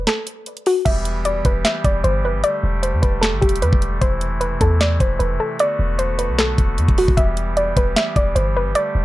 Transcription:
0.07 A4, snare, clap, closed hi-hat
0.27 closed hi-hat
0.46 closed hi-hat
0.57 closed hi-hat
0.66 F#4, open hi-hat
0.85 E1 E3 G3 B3 G4 E5, kick, closed hi-hat, crash
1.05 closed hi-hat
1.25 D5, closed hi-hat
1.45 E1 B4, kick, closed hi-hat
1.65 E5, snare, clap, closed hi-hat
1.84 E1 D5, kick, closed hi-hat
2.04 G1 C5, closed hi-hat
2.24 F#1 B4
2.34 G1
2.44 D3 G3 A3 D5, closed hi-hat
2.63 E1
2.83 C5, closed hi-hat
2.94 E2
3.02 E1 B4, kick, closed hi-hat
3.21 A4, snare, clap, closed hi-hat
3.33 G1
3.41 E1 G4, kick, closed hi-hat
3.49 closed hi-hat
3.56 closed hi-hat
3.62 E2 B4, closed hi-hat
3.73 E1, kick
3.82 closed hi-hat
4.01 E1 C3 E3 E4 C5, kick, closed hi-hat
4.21 closed hi-hat
4.41 B4, closed hi-hat
4.61 E2 A4, kick, closed hi-hat
4.81 D5, snare, clap, closed hi-hat
5.00 E1 C5, kick, closed hi-hat
5.19 E1 B4, closed hi-hat
5.40 A4
5.59 D3 B3 F#4 D5, closed hi-hat
5.79 E1
5.99 C5, closed hi-hat
6.19 B4, closed hi-hat
6.29 B1
6.39 A4, snare, clap, closed hi-hat
6.58 E1, kick, closed hi-hat
6.78 E2, closed hi-hat
6.88 E1, kick, closed hi-hat
6.98 F#4, open hi-hat
7.08 E1, kick
7.17 E1 E3 G3 G4 E5, kick, closed hi-hat
7.37 closed hi-hat
7.57 D5, closed hi-hat
7.77 E1 B4, kick, closed hi-hat
7.96 E5, snare, clap, closed hi-hat
8.16 E1 D5, kick, closed hi-hat
8.35 G1 C5, closed hi-hat
8.55 F#1 B4
8.66 G1
8.75 D3 A3 D5, closed hi-hat
8.95 E1

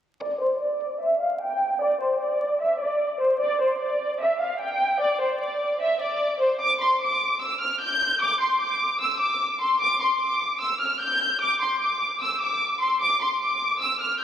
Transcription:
0.21 D5
0.42 C5
0.62 D5
1.01 E5
1.21 F5
1.41 G5
1.82 D5
2.01 C5
2.21 D5
2.61 E5
2.81 D5
3.21 C5
3.41 D5
3.62 C5
3.81 D5
4.21 E5
4.41 F5
4.61 G5
5.02 D5
5.22 C5
5.41 D5
5.82 E5
6.02 D5
6.41 C5
6.61 D6
6.82 C6
7.02 D6
7.41 E6
7.61 F6
7.82 G6
8.22 D6
8.41 C6
8.61 D6
9.02 E6
9.21 D6
9.62 C6
9.82 D6
10.03 C6
10.22 D6
10.61 E6
10.81 F6
11.02 G6
11.42 D6
11.62 C6
11.81 D6
12.22 E6
12.42 D6
12.82 C6
13.02 D6
13.22 C6
13.42 D6
13.82 E6
14.02 F6

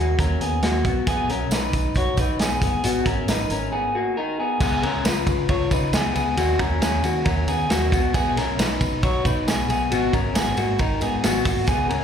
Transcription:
Already playing: D#2 A#3 F#4
0.18 D#2 C#4 A#4, kick, closed hi-hat
0.40 D#2 B3 G#4, closed hi-hat
0.62 D#2 A#3 F#4, snare, closed hi-hat
0.85 B1 B3 F#4, kick, closed hi-hat
1.07 B3 G#4, kick, closed hi-hat, tambourine
1.28 B1 C#4 A#4, closed hi-hat, tambourine
1.50 B1 D#4 B4, snare, closed hi-hat, tambourine
1.73 B1, kick, closed hi-hat, tambourine
1.95 B1 F#4 C#5, kick, closed hi-hat, tambourine
2.17 B1 D#4 B4, kick, closed hi-hat, tambourine
2.39 B1 B3 G#4, snare, closed hi-hat, tambourine
2.62 F#1 B3 G#4, kick, closed hi-hat, tambourine
2.83 G#1 B3 F#4, closed hi-hat, tambourine
3.06 G#1 C#4 A#4, kick, closed hi-hat, tambourine
3.27 G#1 D#4 B4, snare, closed hi-hat, tambourine
3.49 G#1 C#4 A#4, closed hi-hat, tambourine
3.72 B3 G#4
3.95 A#3 F#4
4.17 D#4 A#4
4.40 B3 G#4
4.60 C#2 B3 G#4, kick, crash, tambourine
4.82 C#2 C#4 A#4, ride
5.04 C#2 F4 B4, snare, ride, tambourine
5.27 C#3, kick, ride, tambourine
5.49 C#2 F4 C#5, kick, ride
5.71 C#3 D#4 B4, kick, ride, tambourine
5.93 C#2 B3 G#4, snare, ride, tambourine
6.15 C#2 B3 G#4, ride, tambourine
6.37 D#2 A#3 F#4, ride, tambourine
6.59 D#2 C#4 A#4, kick, ride, tambourine
6.81 D#2 C#4 G#4, snare, ride, tambourine
7.03 D#3 A#3 F#4, ride, tambourine
7.25 D#2 C#4 A#4, kick, ride, tambourine
7.48 D#3 B3 G#4, ride, tambourine
7.70 D#2 A#3 F#4, snare, ride, tambourine
7.92 B1 B3 F#4, kick, ride, tambourine
8.14 B3 G#4, kick, ride, tambourine
8.36 B1 C#4 A#4, snare, ride, tambourine
8.59 B1 D#4 B4, snare, ride, tambourine
8.81 B2, kick, ride, tambourine
9.03 B1 F#4 C#5, kick, ride, tambourine
9.25 B2 D#4 B4, kick, ride, tambourine
9.46 B1 B3 G#4, snare, ride, tambourine
9.69 B1 B3 G#4, ride, tambourine
9.91 G#1 B3 F#4, ride, tambourine
10.13 G#1 C#4 A#4, kick, ride, tambourine
10.35 G#1 B3 G#4, snare, ride, tambourine
10.57 G#2 A#3 F#4, ride, tambourine
10.78 G#1 D#4 A#4, kick, ride, tambourine
11.01 G#2 B3 G#4, ride, tambourine
11.23 G#1 B3 F#4, snare, ride, tambourine
11.45 G#1 A#3 F#4, kick, open hi-hat, ride, tambourine
11.67 C#2 B3 G#4, kick, hi-hat pedal, ride, tambourine
11.89 C#2 C#4 A#4, ride

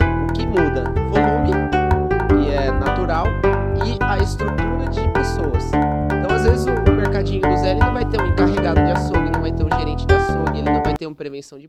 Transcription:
Already playing: G4 C5
0.00 E1 E3 B4, calabash thump
0.19 calabash click
0.29 calabash click
0.39 A4
0.48 calabash thump
0.57 E1 G4 B4, calabash click
0.86 calabash click
0.96 C2 A4, calabash thump
1.15 D2 D3 D4
1.24 calabash click
1.43 calabash thump
1.52 G4, calabash click
1.62 calabash click
1.72 D2 F#4
1.91 calabash thump, calabash click
2.11 A1 G4
2.20 calabash click
2.29 G1 G2, calabash thump
2.49 calabash click
2.58 calabash click
2.68 C4
2.77 calabash thump
2.86 G1 B3 D5, calabash click
3.15 calabash click
3.25 G1 C5, calabash thump
3.43 G1 G3 G4
3.53 calabash click
3.72 calabash thump
3.81 calabash click
3.91 calabash click
4.01 G1 B3 B4
4.20 calabash thump, calabash click
4.39 D2 C5
4.48 calabash click
4.58 E1 E3 B4, calabash thump
4.68 calabash click
4.87 calabash click
4.97 A4
5.06 calabash thump
5.15 E1 G4 B4, calabash click
5.44 calabash click
5.54 E1 A4, calabash thump
5.73 D2 D3
5.82 calabash click
5.92 calabash click
6.01 calabash thump
6.10 G4, calabash click
6.29 D2 F#4, calabash click
6.48 calabash thump, calabash click
6.67 A1 G4
6.77 calabash click
6.86 G1 G2 D5, calabash thump
7.05 calabash click
7.43 G1 D3, calabash click
7.81 B3 B4, calabash thump, calabash click
8.01 G1
8.19 C5, calabash click
8.29 calabash thump
8.38 G2
8.48 calabash click
8.57 D2 D5, calabash click
8.67 calabash click
8.76 D3, calabash thump, calabash click
8.95 calabash click
9.06 calabash click
9.14 E1 E3 B4, calabash thump
9.34 calabash click
9.62 calabash thump
9.71 E1 B3, calabash click
10.09 G4, calabash thump
10.29 D2
10.47 calabash click
10.66 D3, calabash click
10.76 calabash click
10.85 A1 A4, calabash click

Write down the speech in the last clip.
o que muda? Volume, que é natural, e a estrutura de pessoas. Então, às vezes, o, o mercadinho do Zé ele não vai ter um encarregado de açougue, não vai ter um gerente de açougue, ele não vai ter uma prevenção de